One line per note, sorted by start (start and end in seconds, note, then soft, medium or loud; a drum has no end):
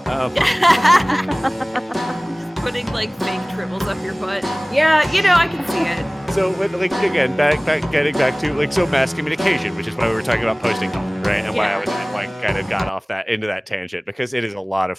0.06 0.60 D2 loud
0.06 kick loud
0.06 open hi-hat medium
0.37 kick loud
0.67 0.94 F#2 medium
0.67 snare loud
0.67 open hi-hat medium
1.00 1.26 F#2 medium
1.00 kick medium
1.31 1.84 A2 loud
1.31 kick loud
1.31 open hi-hat medium
1.93 2.47 A1 medium
1.93 snare loud
1.93 open hi-hat medium
2.56 3.09 G1 medium
2.56 kick loud
2.56 open hi-hat medium
2.87 kick medium
3.17 3.44 B1 medium
3.17 snare loud
3.17 open hi-hat medium
3.49 3.76 B1 medium
3.80 4.34 D2 loud
3.80 kick loud
3.80 open hi-hat medium
4.42 4.95 G1 loud
4.42 snare loud
4.42 open hi-hat medium
5.04 5.58 A1 medium
5.04 kick loud
5.04 crash medium
5.35 kick loud
5.65 5.92 C#2 medium
5.65 snare loud
5.65 open hi-hat medium
5.97 6.24 C#2 medium
5.97 kick medium
6.28 6.82 E2 loud
6.28 kick loud
6.28 open hi-hat medium
6.90 7.44 F#2 medium
6.90 snare loud
6.90 open hi-hat medium
7.51 8.06 A1 medium
7.51 kick loud
7.51 open hi-hat medium
7.82 kick loud
8.12 8.40 C#2 medium
8.12 snare loud
8.12 open hi-hat medium
8.45 8.72 C#2 loud
8.45 kick medium
8.76 9.30 E2 medium
8.76 kick loud
8.76 open hi-hat medium
9.38 9.92 E2 medium
9.38 snare loud
9.38 open hi-hat medium
10.00 10.54 D2 medium
10.00 kick loud
10.00 open hi-hat medium
10.32 kick loud
10.62 10.89 F#2 medium
10.62 snare loud
10.62 open hi-hat medium
10.94 11.20 F#2 medium
10.94 kick medium
11.25 11.79 A2 medium
11.25 kick loud
11.25 open hi-hat medium
11.85 12.40 B2 medium
11.85 snare loud
11.85 open hi-hat medium
12.48 12.89 G1 medium
12.48 kick loud
12.48 open hi-hat medium
12.80 kick loud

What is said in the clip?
Um, Just putting like fake tribbles up your butt. Yeah, you know, I can see it. So when, like again back back getting back to like so mass communication which is why we were talking about posting culture right and why i was at, yeah. like kind of got off that into that tangent because it is a lot of